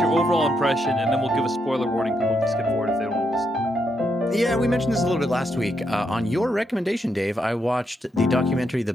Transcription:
Already playing: A2 A3 C4 F5 G5 A5 A#5
0.00 F4
0.17 A5 C6
0.41 A3 C4 F4 G5 A#5
0.63 F5 A5
0.85 A2 E5 G5
1.07 D5 F5
1.29 A3 C4 F4 F5 A5
1.77 A3 C4 F4
1.86 G5
1.98 E5
2.09 F5
2.20 A2 C#5 E5
2.42 D5
2.53 F5
2.64 A3 C#4 G4 C#5 E5
2.87 D5 F5
3.11 A3 C#4 G4 E5 G5
3.33 F5 A5
3.55 A#2 G5
3.65 E5
3.75 F5
3.87 D5
3.98 F3 A#3 F4 C5 E5
4.21 A#4 D5
4.46 C2 E3 G3 C4 G4 C5
4.70 C5 E5
4.95 F3 A3 C4 C5 F5
5.50 C3
6.04 F2
8.16 F2 C3 A3 C4 F4 A4

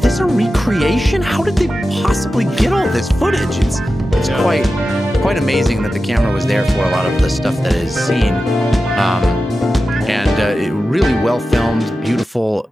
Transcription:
0.02 A#1 D3 G3 A#3 C4 D4 F4 G4 D5, kick, closed hi-hat
0.16 muted clean electric guitar stroke
0.29 A#2, muted clean electric guitar stroke, open hi-hat
0.42 F4 G4 F5
0.55 A#1, kick, snare, clap, closed hi-hat
0.67 F4 G4 D5
0.79 G1 D3 A#3 D4 F4 A4 A#4 D5, open hi-hat
0.94 muted clean electric guitar stroke
1.06 G1, muted clean electric guitar stroke, kick, closed hi-hat
1.18 muted clean electric guitar stroke
1.31 G2, open hi-hat
1.44 G2, muted clean electric guitar stroke
1.57 G1, muted clean electric guitar stroke, kick, snare, clap, closed hi-hat
1.69 F4 A#4 D5 F5
1.82 G2 D5, muted clean electric guitar stroke, open hi-hat
1.95 A#4, muted clean electric guitar stroke
2.07 C2 C3 A#3 D4 E4 G4 A#4 C5, kick, closed hi-hat
2.21 muted clean electric guitar stroke
2.33 C3, muted clean electric guitar stroke, open hi-hat
2.46 E4 A#4 D5
2.60 C2, kick, snare, clap, closed hi-hat
2.72 E4 A#4 C5
2.84 F2 C3 F3 A3 C4 D#4 G4 A4 C5, open hi-hat
2.97 muted clean electric guitar stroke
3.10 F1, muted clean electric guitar stroke, kick, closed hi-hat
3.22 F2 D#4 A4 C5
3.35 F1 D#4 A4 C5, open hi-hat
3.48 F2 A3 C4 D#4 G4, muted clean electric guitar stroke
3.62 G1, muted clean electric guitar stroke, kick, snare
3.74 D#4 A4 C5
3.87 F1, mid tom
4.00 muted clean electric guitar stroke, floor tom
4.11 G1 A#2 C3 G3 A#3 C4 D4 F4 A4 A#4 C5 D5, kick, crash
4.25 muted clean electric guitar stroke
4.37 G2 A#3 C4 F4 C5, muted clean electric guitar stroke, open hi-hat
4.51 F4 A#4 D5
4.64 G1, kick, snare, clap, closed hi-hat
4.76 F4 A#4 C5
4.89 G2 F4 A#4 C5, open hi-hat
5.02 muted clean electric guitar stroke
5.14 G1 A#3 C4 F4 A4, muted clean electric guitar stroke, kick, closed hi-hat
5.28 muted clean electric guitar stroke
5.41 G2, open hi-hat
5.52 G2 A#3 C4 F4 A#4
5.66 G1, muted clean electric guitar stroke, kick, snare, clap, closed hi-hat
5.78 F4 A#4 C5
5.92 G2, muted clean electric guitar stroke, open hi-hat
6.04 muted clean electric guitar stroke
6.16 C2 D#3 C4 D#4 A#4 D5 D#5, kick, closed hi-hat
6.30 muted clean electric guitar stroke
6.42 C3, muted clean electric guitar stroke, open hi-hat
6.54 D#4 A#4 D#5
6.67 C2, muted clean electric guitar stroke, kick, snare, clap, closed hi-hat
6.79 D#4 A#4 D5
6.93 C3 D#4 A#4 D5, open hi-hat
7.05 A#3 C4 D#4 G4, muted clean electric guitar stroke
7.19 C2, muted clean electric guitar stroke, kick, closed hi-hat
7.31 muted clean electric guitar stroke
7.45 C3, open hi-hat
7.57 C3, muted clean electric guitar stroke
7.62 F4
7.70 C2 G3 G4, muted clean electric guitar stroke, kick, snare, clap, closed hi-hat
7.79 A3 A4, muted clean electric guitar stroke
7.87 A#3 A#4
7.95 C3 C4 D#4 A#4 C5 D5, open hi-hat
8.04 A#3 D4 D5
8.08 D4 D#4 G4 D#5, muted clean electric guitar stroke
8.20 A#1 A3 C4 D4 F4 A4 C5 F5, kick, closed hi-hat
8.35 muted clean electric guitar stroke
8.46 A#2 A3 C4 D4 F4, muted clean electric guitar stroke, open hi-hat
8.60 D4 A4 D5
8.72 A#1, muted clean electric guitar stroke, kick, snare, clap, closed hi-hat
8.85 D4 A4 C5
8.98 A#2 D4 A4 C5, open hi-hat
9.11 muted clean electric guitar stroke
9.23 A#1 A3 C4 D4 F4, muted clean electric guitar stroke, kick, closed hi-hat
9.36 muted clean electric guitar stroke
9.49 A#2, open hi-hat
9.60 A#2 A3 C4 D4 F4, muted clean electric guitar stroke
9.74 A#1, muted clean electric guitar stroke, kick, snare, clap, closed hi-hat
9.87 D4 A4 C5
10.00 A#2, muted clean electric guitar stroke, open hi-hat
10.13 muted clean electric guitar stroke
10.25 F1 D#3 A3 D4 D#4 G4 A4 D5 G5, kick, snare, crash
11.01 F1 A3 D4 D#4 G4 A4 D5 G5, kick, snare
11.51 F1 A3 D4 D#4 G4 A4 D5 G5, kick, snare, crash
11.79 snare
12.05 snare
12.17 snare

